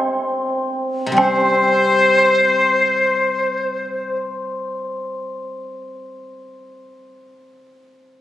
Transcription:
0.00 1.17 C4 soft
0.00 0.55 D4 medium
0.00 1.18 G4 soft
1.06 7.69 C3 medium
1.12 7.18 G3 medium
1.16 6.26 C4 medium
1.16 5.17 C4 medium
1.16 4.17 C5 loud
1.16 high woodblock medium

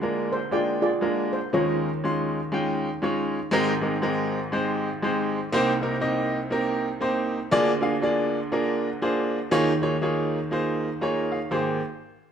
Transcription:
0.00 1.48 D2 medium
0.00 1.48 D3 medium
0.00 0.38 G#3 medium
0.00 0.38 A#3 medium
0.00 0.38 D4 medium
0.00 0.48 F4 medium
0.00 0.38 F4 medium
0.00 0.48 G#4 medium
0.00 0.39 A#4 medium
0.00 0.31 C5 loud
0.32 0.53 C5 medium
0.51 0.88 G#3 medium
0.51 0.88 A#3 medium
0.51 0.88 D4 medium
0.51 0.88 F4 medium
0.51 0.81 F4 medium
0.51 0.81 G#4 medium
0.51 0.81 D5 medium
0.51 0.89 G5 medium
0.82 1.48 F4 medium
0.82 1.48 G#4 medium
0.82 1.29 D5 medium
1.01 1.38 G#3 medium
1.01 1.38 A#3 medium
1.01 1.38 D4 medium
1.01 1.38 F4 medium
1.01 1.38 A#4 medium
1.33 1.53 C5 medium
1.53 3.49 D#2 medium
1.53 3.48 D#3 medium
1.53 1.88 G#3 medium
1.53 1.88 C#4 medium
1.53 1.89 D#4 medium
1.53 1.89 F4 medium
1.53 2.99 F4 medium
1.53 2.99 G#4 medium
1.53 1.89 A#4 medium
1.53 2.99 C#5 medium
2.04 2.39 G#3 medium
2.04 2.39 C#4 medium
2.04 2.39 D#4 medium
2.04 2.39 F4 medium
2.04 2.39 C6 medium
2.52 2.88 G#3 medium
2.52 2.88 C#4 medium
2.52 2.88 D#4 medium
2.52 2.88 F4 medium
2.52 2.89 G5 medium
3.02 3.38 G#3 medium
3.02 3.38 C#4 medium
3.02 3.38 D#4 medium
3.02 3.38 F4 medium
3.02 3.39 C#5 loud
3.51 5.48 G#1 medium
3.51 5.48 G#2 medium
3.51 3.71 G#3 loud
3.51 3.71 C4 loud
3.51 3.72 D#4 loud
3.51 3.72 G4 loud
3.51 3.72 A#4 loud
3.81 3.95 G#3 medium
3.81 3.95 C4 medium
3.81 3.95 D#4 medium
3.81 3.95 G4 medium
3.81 3.95 A#4 medium
4.02 4.38 G#3 medium
4.02 4.38 C4 medium
4.02 4.38 D#4 medium
4.02 4.38 G4 medium
4.02 4.38 A#4 loud
4.52 4.88 G#3 medium
4.52 4.88 C4 medium
4.52 4.88 D#4 medium
4.52 4.88 G4 medium
4.52 4.88 C5 loud
5.02 5.38 G#3 medium
5.02 5.38 C4 medium
5.02 5.38 D#4 medium
5.02 5.39 G4 medium
5.02 5.39 C5 loud
5.52 7.48 C2 medium
5.52 7.48 C3 medium
5.52 5.71 A#3 loud
5.52 5.72 C4 loud
5.52 5.72 D#4 loud
5.52 5.72 G4 loud
5.52 5.72 C5 loud
5.81 5.95 A#3 medium
5.81 5.95 C4 medium
5.81 5.95 D#4 medium
5.81 5.95 G4 medium
5.81 5.95 A#4 medium
6.00 6.37 A#3 medium
6.00 6.37 C4 medium
6.00 6.37 D#4 medium
6.00 6.38 G4 medium
6.00 6.38 D#5 loud
6.50 6.87 A#3 medium
6.50 6.87 C4 medium
6.50 6.87 D#4 medium
6.50 6.88 G4 medium
6.50 6.88 A#4 loud
7.01 7.37 A#3 medium
7.01 7.37 C4 medium
7.01 7.37 D#4 medium
7.01 7.38 G4 medium
7.01 7.38 C5 loud
7.51 9.48 D2 medium
7.51 9.48 D3 medium
7.51 7.71 A#3 loud
7.51 7.71 D4 loud
7.51 7.71 F4 loud
7.51 7.72 G#4 loud
7.51 7.71 D5 loud
7.81 7.94 A#3 medium
7.81 7.94 D4 medium
7.81 7.95 F4 medium
7.81 7.95 G#4 medium
7.81 7.95 F5 medium
8.02 8.38 A#3 medium
8.02 8.38 D4 medium
8.02 8.38 F4 medium
8.02 8.38 G#4 medium
8.02 8.38 D5 loud
8.52 8.88 A#3 medium
8.52 8.88 D4 medium
8.52 8.88 F4 medium
8.52 8.88 G#4 medium
8.52 8.88 A#4 loud
9.02 9.38 A#3 medium
9.02 9.38 D4 medium
9.02 9.38 F4 medium
9.02 9.38 G#4 medium
9.02 9.38 C5 loud
9.51 11.48 D#2 medium
9.51 11.48 D#3 medium
9.51 9.71 A#3 loud
9.51 9.71 D#4 loud
9.51 9.71 F4 loud
9.51 9.71 G#4 loud
9.51 9.71 C#5 loud
9.82 9.95 A#3 medium
9.82 9.95 D#4 medium
9.82 9.95 F4 medium
9.82 9.95 G#4 medium
9.82 9.95 C#5 loud
10.01 10.38 A#3 medium
10.01 10.38 D#4 medium
10.01 10.38 F4 medium
10.01 10.38 G#4 medium
10.01 10.38 C#5 medium
10.51 10.87 A#3 medium
10.51 10.88 D#4 medium
10.51 10.88 F4 medium
10.51 10.88 G#4 medium
10.51 10.88 C5 loud
11.01 11.38 A#3 medium
11.01 11.38 D#4 medium
11.01 11.38 F4 medium
11.01 11.38 G#4 medium
11.01 11.39 C#5 loud
11.01 11.30 A#5 medium
11.32 11.51 F5 medium
11.51 11.79 G#1 medium
11.51 11.79 A#3 medium
11.51 11.80 G4 medium
11.51 11.80 G#4 medium
11.51 11.80 C5 loud

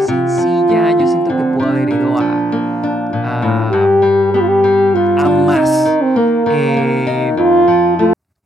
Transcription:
0.00 1.92 F4 medium
0.08 0.39 C3 medium
0.08 1.32 F4 medium
0.38 1.86 F3 soft
0.69 1.87 A3 soft
0.99 1.91 C4 soft
1.30 1.59 D3 soft
1.30 1.60 C4 medium
1.60 1.90 C3 medium
1.60 3.09 D4 medium
1.91 3.12 A#2 medium
2.20 3.69 F3 soft
2.52 3.70 A#3 soft
2.83 3.70 D4 medium
3.13 3.43 A#2 soft
3.42 3.72 A2 medium
3.71 5.52 G2 medium
3.71 4.29 G4 medium
4.02 4.63 G3 soft
4.33 4.94 B3 soft
4.33 4.42 G4 medium
4.41 4.50 F4 medium
4.48 4.96 G4 medium
4.64 5.52 G3 medium
4.95 5.52 B3 soft
4.95 5.56 F4 medium
5.25 5.52 D4 soft
5.55 5.85 C3 medium
5.55 6.04 D#4 medium
5.85 6.45 D#3 soft
6.02 6.18 C4 medium
6.16 6.76 A#3 medium
6.16 7.08 A#3 medium
6.46 7.67 D#3 medium
6.77 7.34 A#3 soft
7.07 7.34 D#4 medium
7.37 8.13 F2 medium
7.37 7.94 F4 medium
7.68 8.13 F3 medium
7.98 8.13 A3 soft
7.98 8.13 F4 medium

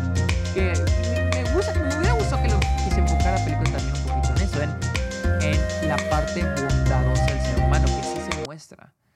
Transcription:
0.00 0.51 F2 loud
0.00 1.54 C4 medium
0.00 6.70 C4 loud
0.00 0.57 F4 medium
0.00 6.70 F4 medium
0.00 1.18 G4 medium
0.00 6.70 A#4 medium
0.00 0.44 C5 loud
0.00 6.70 D#5 medium
0.00 1.24 F5 medium
0.15 2.27 A#4 medium
0.15 open hi-hat soft
0.15 djembe slap soft
0.15 low conga medium
0.15 shaker medium
0.29 0.90 C5 medium
0.29 finger snap medium
0.29 kick loud
0.29 open hi-hat medium
0.29 shaker medium
0.45 0.86 C5 medium
0.45 open hi-hat soft
0.45 shaker soft
0.58 2.05 F2 medium
0.58 1.45 F4 medium
0.58 djembe bass loud
0.74 djembe slap medium
0.74 shaker medium
0.87 2.19 C5 loud
0.87 2.05 D#5 loud
0.87 kick loud
0.87 open hi-hat medium
0.87 djembe tone medium
0.87 shaker medium
1.03 open hi-hat soft
1.03 shaker soft
1.16 2.94 D#5 loud
1.16 djembe slap medium
1.16 djembe tone medium
1.32 finger snap medium
1.32 shaker medium
1.45 1.74 F4 medium
1.45 kick loud
1.45 open hi-hat medium
1.45 shaker medium
1.62 open hi-hat soft
1.62 djembe tone medium
1.62 shaker soft
1.74 1.90 F4 medium
1.74 djembe bass loud
1.90 4.43 F4 loud
1.90 shaker medium
2.04 2.84 C#2 loud
2.04 2.32 F5 loud
2.04 kick loud
2.04 open hi-hat medium
2.04 djembe tone medium
2.04 shaker medium
2.19 2.77 C5 loud
2.19 open hi-hat soft
2.19 djembe slap medium
2.19 low conga medium
2.19 shaker soft
2.32 2.60 G5 loud
2.48 2.90 G#4 medium
2.48 open hi-hat soft
2.48 low conga medium
2.48 shaker medium
2.62 2.89 G5 loud
2.62 finger snap medium
2.62 kick loud
2.62 open hi-hat medium
2.62 shaker soft
2.77 4.75 C5 medium
2.77 open hi-hat soft
2.77 shaker soft
2.91 3.22 C#2 loud
2.91 5.18 G#4 loud
2.91 3.75 F5 loud
2.91 djembe bass medium
3.07 djembe slap medium
3.07 shaker medium
3.20 3.65 G#1 medium
3.20 4.07 C4 medium
3.20 kick loud
3.20 open hi-hat medium
3.20 shaker medium
3.37 open hi-hat soft
3.37 shaker soft
3.49 6.19 D#4 medium
3.49 djembe slap medium
3.65 4.29 C#2 medium
3.65 finger snap medium
3.65 open hi-hat soft
3.65 djembe tone medium
3.65 shaker medium
3.78 4.23 F5 medium
3.78 kick medium
3.78 open hi-hat medium
3.78 shaker medium
3.94 open hi-hat soft
3.94 djembe slap soft
3.94 djembe tone medium
3.94 shaker soft
4.07 7.07 C4 medium
4.23 5.90 F5 loud
4.23 djembe tone soft
4.23 low conga medium
4.23 shaker medium
4.36 5.16 F2 loud
4.36 8.46 G3 medium
4.36 kick loud
4.36 open hi-hat medium
4.36 djembe tone medium
4.36 shaker medium
4.51 5.23 F4 medium
4.51 open hi-hat soft
4.51 djembe slap medium
4.51 low conga medium
4.51 shaker soft
4.82 6.94 A#4 medium
4.82 open hi-hat soft
4.82 djembe slap soft
4.82 low conga medium
4.82 shaker medium
4.95 5.55 C5 loud
4.95 finger snap medium
4.95 kick medium
4.95 open hi-hat medium
4.95 shaker medium
5.11 5.53 C5 medium
5.11 open hi-hat soft
5.11 shaker soft
5.23 6.62 F2 loud
5.23 6.11 F4 medium
5.23 djembe bass medium
5.40 djembe slap medium
5.40 shaker medium
5.53 6.85 C5 medium
5.53 6.41 D#5 loud
5.53 kick loud
5.53 open hi-hat medium
5.53 djembe tone medium
5.53 shaker medium
5.69 open hi-hat soft
5.69 shaker soft
5.82 7.61 D#5 medium
5.82 djembe slap medium
5.82 djembe tone medium
5.98 finger snap medium
5.98 shaker medium
6.11 6.40 F4 medium
6.11 kick loud
6.11 open hi-hat medium
6.11 shaker medium
6.28 open hi-hat soft
6.28 djembe tone medium
6.28 shaker soft
6.40 6.56 F4 medium
6.40 6.62 C#5 loud
6.40 djembe bass medium
6.56 8.46 F4 loud
6.56 shaker medium
6.62 6.71 F5 medium
6.69 7.50 C2 loud
6.69 8.44 D#5 loud
6.69 kick loud
6.69 open hi-hat medium
6.69 djembe tone medium
6.69 shaker medium
6.86 7.44 C5 loud
6.86 open hi-hat soft
6.86 djembe slap medium
6.86 low conga medium
6.86 shaker soft
7.10 8.46 C4 medium
7.15 7.57 G4 medium
7.15 open hi-hat soft
7.15 low conga medium
7.15 shaker medium
7.28 finger snap medium
7.28 kick loud
7.28 open hi-hat medium
7.28 shaker soft
7.33 8.46 F4 medium
7.44 8.46 C5 medium
7.44 open hi-hat soft
7.44 shaker soft
7.52 8.46 A#4 medium
7.57 7.86 C2 loud
7.57 8.46 G4 medium
7.57 djembe bass medium
7.73 8.46 D#5 medium
7.73 open hi-hat soft
7.73 djembe slap medium
7.73 shaker medium
7.86 8.46 C4 medium
7.86 open hi-hat medium
7.86 shaker medium
8.03 open hi-hat soft
8.03 shaker soft
8.16 8.46 D#4 medium
8.16 djembe slap medium
8.16 djembe tone medium
8.31 finger snap medium
8.31 open hi-hat soft
8.31 djembe tone medium
8.31 shaker medium

